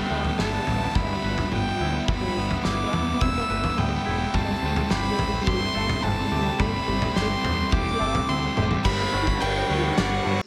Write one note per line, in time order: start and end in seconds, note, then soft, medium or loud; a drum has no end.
0.00 4.30 D3 medium
0.00 2.09 G3 medium
0.00 4.30 G3 medium
0.00 4.30 B3 medium
0.00 4.30 E4 medium
0.00 0.39 G5 medium
0.06 0.13 G3 soft
0.06 0.13 B3 medium
0.11 0.29 D2 medium
0.11 0.21 G3 medium
0.11 0.67 B3 medium
0.11 0.21 B3 medium
0.22 0.29 G3 soft
0.22 0.28 B3 medium
0.22 floor tom medium
0.29 0.35 G3 medium
0.29 0.36 B3 medium
0.35 0.57 G1 medium
0.35 0.43 G3 medium
0.35 0.45 B3 medium
0.35 0.97 A5 medium
0.35 snare medium
0.40 0.51 G3 medium
0.40 0.96 E4 medium
0.45 0.53 B3 medium
0.52 0.60 G3 medium
0.52 0.61 B3 medium
0.60 0.66 G3 medium
0.60 0.67 B3 medium
0.67 0.86 A1 medium
0.67 0.74 G3 soft
0.67 0.75 B3 medium
0.67 1.52 B3 medium
0.67 floor tom medium
0.76 0.83 G3 medium
0.76 0.82 B3 medium
0.83 0.90 G3 soft
0.83 0.91 B3 medium
0.91 0.98 G3 medium
0.91 0.99 B3 medium
0.95 1.14 G2 medium
0.95 1.06 G3 medium
0.95 1.81 E4 medium
0.95 1.54 B5 medium
0.95 kick loud
0.95 floor tom medium
1.00 1.06 B3 medium
1.06 1.14 G3 medium
1.06 1.14 B3 medium
1.14 1.21 G3 medium
1.14 1.21 B3 medium
1.21 1.42 G1 medium
1.21 1.29 G3 medium
1.21 1.29 B3 medium
1.21 2.65 B4 medium
1.29 1.36 G3 medium
1.29 1.37 B3 medium
1.37 1.44 G3 medium
1.37 1.45 B3 medium
1.37 floor tom medium
1.45 1.52 G3 medium
1.45 1.53 B3 medium
1.52 1.70 G1 medium
1.52 1.60 G3 medium
1.52 2.36 B3 medium
1.52 1.60 B3 medium
1.52 2.08 G5 medium
1.52 mid tom medium
1.60 1.68 G3 medium
1.60 1.68 B3 medium
1.68 1.76 G3 medium
1.68 1.76 B3 medium
1.76 1.84 G3 soft
1.76 1.84 B3 medium
1.80 1.99 D2 medium
1.80 2.65 E4 medium
1.84 1.92 G3 medium
1.84 1.92 B3 medium
1.92 1.98 G3 soft
1.92 1.99 B3 medium
1.99 2.07 G3 medium
1.99 2.07 B3 medium
2.08 2.27 G1 medium
2.08 2.15 G3 medium
2.08 4.34 G3 medium
2.08 2.17 B3 medium
2.08 2.61 B5 loud
2.08 kick loud
2.08 floor tom medium
2.16 2.23 G3 soft
2.16 2.24 B3 medium
2.24 2.31 G3 medium
2.24 2.31 B3 medium
2.31 2.38 G3 medium
2.31 2.39 B3 medium
2.37 2.55 G1 medium
2.37 2.46 G3 medium
2.37 2.93 B3 medium
2.37 2.47 B3 medium
2.47 2.54 G3 medium
2.47 2.55 B3 medium
2.47 floor tom medium
2.54 2.62 G3 medium
2.54 2.63 B3 medium
2.62 2.83 G1 medium
2.62 2.69 G3 medium
2.62 2.71 B3 medium
2.62 3.21 E4 medium
2.62 3.22 D6 medium
2.62 snare medium
2.70 2.78 G3 medium
2.70 2.79 B3 medium
2.79 2.86 G3 medium
2.79 2.86 B3 medium
2.86 2.94 G3 medium
2.86 2.94 B3 medium
2.93 3.12 E2 medium
2.93 3.01 G3 medium
2.93 3.77 B3 medium
2.93 3.02 B3 medium
2.93 floor tom medium
3.01 3.09 G3 medium
3.01 3.09 B3 medium
3.09 3.16 G3 medium
3.09 3.17 B3 medium
3.16 3.23 G3 medium
3.16 3.26 B3 medium
3.21 3.40 E1 medium
3.21 3.32 G3 medium
3.21 4.05 E4 medium
3.21 3.80 E6 loud
3.21 kick loud
3.21 floor tom medium
3.27 3.33 B3 medium
3.33 3.39 G3 medium
3.33 3.41 B3 medium
3.40 3.47 G3 medium
3.40 3.48 B3 medium
3.48 3.68 G1 medium
3.48 3.55 G3 medium
3.48 3.56 B3 medium
3.48 4.34 B4 medium
3.55 3.63 G3 medium
3.55 3.64 B3 medium
3.63 3.70 G3 medium
3.63 3.71 B3 medium
3.63 floor tom medium
3.71 3.78 G3 medium
3.71 3.78 B3 medium
3.78 3.97 D2 medium
3.78 3.86 G3 medium
3.78 4.34 B3 medium
3.78 3.87 B3 medium
3.78 4.35 G5 medium
3.78 mid tom medium
3.87 3.95 G3 medium
3.87 3.96 B3 medium
3.95 4.01 G3 medium
3.95 4.03 B3 medium
4.01 4.09 G3 soft
4.01 4.11 B3 medium
4.06 4.25 E1 medium
4.06 4.90 E4 medium
4.10 4.17 G3 medium
4.10 4.17 B3 medium
4.17 4.25 G3 soft
4.17 4.25 B3 medium
4.25 4.33 G3 medium
4.25 4.34 B3 medium
4.33 4.53 G1 medium
4.33 8.81 C3 medium
4.33 5.78 G3 medium
4.33 4.41 G3 medium
4.33 8.81 G3 medium
4.33 8.81 A3 medium
4.33 4.42 C4 medium
4.33 8.81 E4 medium
4.33 4.92 A5 loud
4.33 kick loud
4.33 floor tom medium
4.41 4.49 G3 medium
4.41 4.49 C4 medium
4.49 4.56 G3 medium
4.49 4.57 C4 medium
4.57 4.64 G3 medium
4.57 4.65 C4 medium
4.62 4.81 D2 medium
4.62 5.17 C4 medium
4.62 4.73 C4 medium
4.66 4.72 G3 medium
4.73 4.80 G3 medium
4.73 4.81 C4 medium
4.73 floor tom medium
4.81 4.87 G3 medium
4.81 4.88 C4 medium
4.88 5.09 G1 medium
4.88 4.96 G3 medium
4.88 4.96 C4 medium
4.88 5.47 G4 medium
4.88 5.46 B5 loud
4.88 snare medium
4.96 5.03 G3 medium
4.96 5.04 C4 medium
5.03 5.11 G3 medium
5.03 5.13 C4 medium
5.11 5.19 G3 medium
5.11 5.19 C4 medium
5.19 5.37 A1 medium
5.19 5.26 G3 medium
5.19 6.02 C4 medium
5.19 5.27 C4 medium
5.19 floor tom medium
5.26 5.34 G3 medium
5.26 5.34 C4 medium
5.35 5.41 G3 medium
5.35 5.43 C4 medium
5.42 5.49 G3 medium
5.42 5.50 C4 medium
5.47 5.66 G2 medium
5.47 5.57 G3 medium
5.47 5.58 C4 medium
5.47 6.30 G4 medium
5.47 6.05 C6 loud
5.47 kick loud
5.47 floor tom loud
5.57 5.65 G3 medium
5.57 5.65 C4 medium
5.66 5.72 G3 medium
5.66 5.74 C4 medium
5.73 5.94 G1 medium
5.73 5.81 G3 medium
5.73 5.82 C4 medium
5.73 7.16 A4 medium
5.81 5.88 G3 medium
5.81 5.89 C4 medium
5.88 5.96 G3 medium
5.88 5.97 C4 medium
5.88 floor tom medium
5.96 6.03 G3 medium
5.96 6.04 C4 medium
6.03 6.22 G1 medium
6.03 6.11 G3 medium
6.03 6.86 C4 medium
6.03 6.12 C4 medium
6.03 6.61 A5 loud
6.03 mid tom medium
6.13 6.19 G3 medium
6.13 6.20 C4 medium
6.19 6.27 G3 medium
6.19 6.27 C4 medium
6.27 6.35 G3 medium
6.27 6.35 C4 medium
6.32 6.50 D2 medium
6.32 6.42 G3 medium
6.32 7.15 G4 medium
6.36 6.42 C4 medium
6.42 6.49 G3 medium
6.42 6.50 C4 medium
6.49 6.57 G3 medium
6.49 6.60 C4 medium
6.59 6.78 G1 loud
6.59 6.66 G3 medium
6.59 8.00 G3 medium
6.59 6.68 C4 medium
6.59 7.18 B5 loud
6.59 kick loud
6.59 floor tom medium
6.66 6.74 G3 medium
6.66 6.76 C4 medium
6.75 6.83 G3 medium
6.75 6.82 C4 medium
6.83 6.89 G3 medium
6.83 6.90 C4 medium
6.87 7.06 G1 medium
6.87 6.98 G3 medium
6.87 7.43 C4 medium
6.87 6.98 C4 medium
6.98 7.06 G3 medium
6.98 7.06 C4 medium
6.98 floor tom medium
7.06 7.13 G3 medium
7.06 7.14 C4 medium
7.14 7.34 G1 medium
7.14 7.20 G3 medium
7.14 7.22 C4 medium
7.14 7.71 G4 medium
7.14 7.73 C6 loud
7.14 snare medium
7.20 7.28 G3 medium
7.20 7.29 C4 medium
7.30 7.37 G3 medium
7.30 7.36 C4 medium
7.37 7.44 G3 medium
7.37 7.45 C4 medium
7.44 7.62 E2 loud
7.44 7.52 G3 medium
7.44 8.28 C4 medium
7.44 7.53 C4 medium
7.44 floor tom medium
7.52 7.59 G3 medium
7.52 7.60 C4 medium
7.60 7.68 G3 medium
7.60 7.69 C4 medium
7.68 7.74 G3 medium
7.68 7.76 C4 medium
7.68 8.30 D6 loud
7.72 7.91 E1 medium
7.72 7.83 G3 medium
7.72 8.55 G4 medium
7.72 kick loud
7.72 floor tom medium
7.76 7.84 C4 medium
7.84 7.92 G3 medium
7.84 7.91 C4 medium
7.91 7.99 G3 medium
7.91 7.99 C4 medium
7.99 8.19 G1 medium
7.99 8.06 G3 medium
7.99 8.07 C4 medium
7.99 8.85 A4 medium
8.07 8.15 G3 medium
8.07 8.14 C4 medium
8.14 8.22 G3 medium
8.14 8.22 C4 medium
8.14 floor tom medium
8.23 8.30 G3 medium
8.23 8.31 C4 medium
8.29 8.47 D2 medium
8.29 8.37 G3 medium
8.29 8.85 C4 medium
8.29 8.39 C4 medium
8.29 8.57 C6 medium
8.38 8.45 G3 medium
8.38 8.46 C4 medium
8.45 8.53 G3 medium
8.45 8.54 C4 medium
8.54 8.75 E1 loud
8.54 8.61 G3 medium
8.54 8.62 C4 medium
8.54 8.85 G4 medium
8.54 mid tom medium
8.62 8.69 G3 medium
8.62 8.70 C4 medium
8.69 8.77 G3 medium
8.69 8.76 C4 medium
8.69 mid tom medium
8.77 8.85 G3 medium
8.77 8.84 C4 medium
8.84 9.05 G1 medium
8.84 9.12 G2 medium
8.84 10.41 D3 medium
8.84 9.12 D3 medium
8.84 10.41 G3 medium
8.84 10.26 G3 medium
8.84 9.13 G3 loud
8.84 10.41 B3 medium
8.84 10.41 D4 loud
8.84 9.42 B5 loud
8.84 kick loud
8.84 crash loud
8.84 crash medium
9.12 9.34 G1 medium
9.12 9.40 G2 medium
9.12 9.40 D3 medium
9.12 9.41 G3 loud
9.12 9.69 F#4 medium
9.27 kick medium
9.40 9.62 G1 medium
9.40 9.69 G2 loud
9.40 9.69 D3 loud
9.40 9.70 G3 loud
9.40 10.41 D4 medium
9.40 9.97 G5 loud
9.40 crash medium
9.69 9.90 D2 medium
9.69 9.96 G2 medium
9.69 9.97 D3 loud
9.69 9.97 G3 loud
9.69 10.26 F#4 medium
9.96 10.18 G1 medium
9.96 10.24 G2 medium
9.96 10.25 D3 loud
9.96 10.25 G3 loud
9.96 10.41 D5 medium
9.96 10.41 F#5 loud
9.96 snare loud
9.96 crash medium
10.25 10.41 G2 medium
10.25 10.41 D3 medium
10.25 10.41 G3 loud
10.25 10.41 F#4 medium